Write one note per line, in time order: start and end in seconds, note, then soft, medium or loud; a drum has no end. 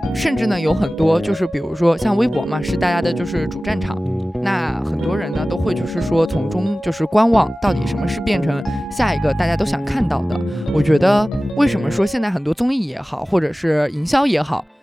0.03 0.19 B1 medium
0.03 1.29 G#3 medium
0.03 1.29 C#4 medium
0.03 1.29 F#4 medium
0.03 1.29 A#4 medium
0.03 0.72 F#5 medium
0.36 0.52 B2 medium
0.54 muted fretless electric bass stroke soft
0.67 0.86 B1 medium
0.67 0.87 D#5 medium
0.84 1.00 B4 medium
0.84 muted fretless electric bass stroke soft
1.00 1.32 G#2 medium
1.00 1.29 C#5 medium
1.26 1.34 D#5 medium
1.32 2.03 C#5 medium
1.99 2.32 B2 medium
1.99 2.35 B4 medium
2.33 2.66 G#3 medium
2.33 2.66 C#4 medium
2.33 2.67 F#4 medium
2.33 2.67 G#4 medium
2.33 2.68 A#4 medium
2.68 2.84 B1 medium
2.68 3.94 G#3 medium
2.68 3.94 C#4 medium
2.68 3.94 F#4 medium
2.68 3.94 A#4 medium
2.87 muted fretless electric bass stroke soft
3.03 3.18 B2 medium
3.36 3.52 B1 medium
3.53 muted fretless electric bass stroke soft
3.69 4.28 F#2 medium
4.35 4.65 B2 medium
4.68 4.86 B1 medium
4.86 5.16 D#2 medium
4.99 5.33 G#3 medium
4.99 5.33 C#4 medium
4.99 5.33 F#4 medium
4.99 5.02 B4 medium
4.99 5.33 B4 medium
5.33 5.51 B1 medium
5.33 6.60 G#3 medium
5.33 6.60 C#4 medium
5.33 6.60 F#4 medium
5.33 6.60 A#4 medium
5.33 6.03 C#5 medium
5.68 5.84 B2 medium
5.85 muted fretless electric bass stroke soft
5.97 6.17 B1 medium
5.97 6.18 D#5 medium
6.18 6.35 C#5 medium
6.18 muted fretless electric bass stroke soft
6.33 6.64 G#2 medium
6.33 6.48 B4 medium
6.66 7.36 C#5 medium
7.33 7.49 C2 loud
7.33 7.97 F5 medium
7.66 8.13 C#2 medium
7.66 8.92 G3 medium
7.66 8.92 C4 medium
7.66 8.92 F4 medium
7.66 8.92 A#4 medium
7.98 8.68 F5 medium
8.19 muted fretless electric bass stroke soft
8.34 8.50 C#3 medium
8.65 8.83 C#2 medium
8.65 9.00 G#5 medium
8.85 muted fretless electric bass stroke soft
9.00 9.60 G#1 medium
9.00 10.38 G#5 medium
9.66 9.96 C#3 medium
10.00 10.18 C#2 medium
10.18 10.48 F2 medium
10.32 10.64 G3 medium
10.32 10.64 C4 medium
10.32 10.64 F4 medium
10.32 10.64 C5 medium
10.66 10.83 C#2 medium
10.66 11.92 C3 medium
10.66 11.92 G3 medium
10.66 11.93 F4 medium
10.66 11.93 A#4 medium
10.66 11.35 C#5 medium
11.00 11.16 C#3 medium
11.18 muted fretless electric bass stroke soft
11.32 11.49 C#2 medium
11.32 11.40 D#5 medium
11.50 11.66 C#5 medium
11.50 muted fretless electric bass stroke soft
11.65 11.96 A#2 medium
11.65 12.00 C5 medium
11.97 12.23 C#5 medium